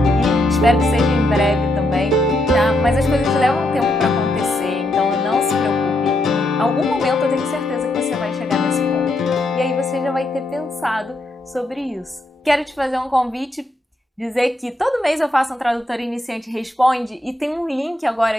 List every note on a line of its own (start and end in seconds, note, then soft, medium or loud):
0.00 0.17 C2 medium
0.04 0.23 F3 soft
0.04 0.23 A#3 soft
0.04 0.23 D4 soft
0.04 0.23 G4 soft
0.22 2.45 D2 medium
0.22 0.79 D3 medium
0.22 0.79 F3 medium
0.22 0.79 C4 medium
0.22 0.80 D4 medium
0.22 0.79 A4 medium
0.61 0.79 A4 medium
0.80 0.97 C4 soft
0.80 0.98 D4 soft
0.80 0.98 A4 medium
0.98 1.36 D3 medium
0.98 1.34 F3 medium
0.98 1.34 C4 medium
0.98 1.35 D4 medium
0.98 1.36 A4 medium
1.35 1.91 F3 medium
1.35 1.92 C4 medium
1.35 1.92 D4 medium
1.35 1.54 G4 medium
1.35 1.91 A4 medium
1.92 2.10 C4 soft
1.92 2.11 D4 soft
1.92 2.11 A4 soft
2.11 2.29 F3 medium
2.11 2.30 C4 medium
2.11 2.29 D4 medium
2.11 2.29 A4 medium
2.11 2.28 A4 medium
2.29 2.47 C4 soft
2.29 2.48 D4 soft
2.29 2.48 A4 medium
2.47 2.80 E2 medium
2.47 3.04 D3 medium
2.47 3.04 C4 medium
2.47 3.05 D4 medium
2.47 3.04 A4 medium
2.47 3.02 C5 medium
2.87 3.17 F1 medium
3.05 3.24 C4 soft
3.05 3.24 D4 soft
3.05 3.24 A4 soft
3.24 3.80 G2 medium
3.24 3.81 D3 medium
3.24 3.81 F3 medium
3.24 3.81 A#3 medium
3.24 3.80 D4 medium
3.24 3.80 G4 medium
3.81 4.00 F3 soft
3.81 4.00 A#3 soft
3.81 3.99 D4 soft
3.81 4.00 G4 medium
4.01 4.37 G2 medium
4.01 4.37 D3 medium
4.01 4.36 F3 medium
4.01 4.38 A#3 medium
4.01 4.37 D4 medium
4.01 4.38 G4 medium
4.37 4.93 F3 soft
4.37 4.93 A#3 medium
4.37 4.92 D4 medium
4.37 4.92 G4 medium
4.93 5.10 F3 soft
4.93 5.11 A#3 soft
4.93 5.12 D4 soft
4.93 5.12 G4 medium
5.11 5.30 F3 soft
5.11 5.31 A#3 medium
5.11 5.31 D4 medium
5.11 5.31 G4 medium
5.32 5.49 F3 soft
5.32 5.49 A#3 soft
5.32 5.50 D4 soft
5.32 5.50 G4 soft
5.49 6.06 G2 medium
5.49 6.06 D3 medium
5.49 6.06 F3 medium
5.49 6.05 A#3 medium
5.49 6.05 D4 medium
5.49 6.05 G4 medium
6.06 6.24 F3 soft
6.06 6.24 A#3 soft
6.06 6.24 D4 soft
6.06 6.25 G4 soft
6.24 6.81 D3 medium
6.24 6.81 F3 medium
6.24 6.81 C4 medium
6.24 6.81 D4 medium
6.24 6.81 A4 medium
6.82 7.00 C4 soft
6.82 7.00 D4 soft
6.82 7.00 A4 soft
7.00 7.37 D3 medium
7.00 7.36 F3 medium
7.00 7.37 C4 medium
7.00 7.38 D4 medium
7.00 7.39 A4 medium
7.37 7.94 F3 medium
7.37 7.94 C4 medium
7.37 7.94 D4 medium
7.37 7.93 A4 medium
7.94 8.12 C4 soft
7.94 8.13 D4 soft
7.94 8.13 A4 soft
8.12 8.50 F3 soft
8.12 8.50 C4 soft
8.12 8.51 D4 soft
8.12 8.51 A4 soft
8.51 9.07 D3 medium
8.51 9.07 F3 medium
8.51 9.07 C4 medium
8.51 9.06 D4 medium
8.51 9.06 A4 medium
9.07 9.25 C4 soft
9.07 9.26 D4 soft
9.07 9.26 A4 soft
9.19 12.89 F3 medium
9.26 12.96 C4 medium
9.32 13.02 F4 medium
9.36 13.06 A4 medium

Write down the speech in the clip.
e espero que seja em breve também tá? Mas as coisas levam tempo para acontecer, então não se preocupe. Em algum momento eu tenho certeza que você vai chegar nesse ponto. E aí você já vai ter pensado sobre isso. Quero te fazer um convite, dizer que todo mês eu faço um tradutor iniciante responde e tem um link agora